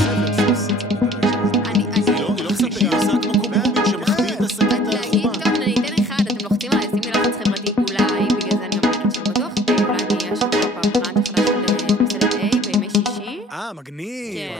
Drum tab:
CC |x---------------|----------------|----------------|----------------|
HH |x-xxx-xxx-xxx-xx|x-xxx-xxx-xxx-xx|x-xxx-xxx-xxx-xx|x-xxx-xxx-xxx-xx|

CC |----------------|----------------|----------------|----------------|
HH |x-xxx-xxx-xxx-xx|x-xxx-xxx-xxx-xx|x-xxx-xxx-xxx-xx|x-xxx-xxx-xx----|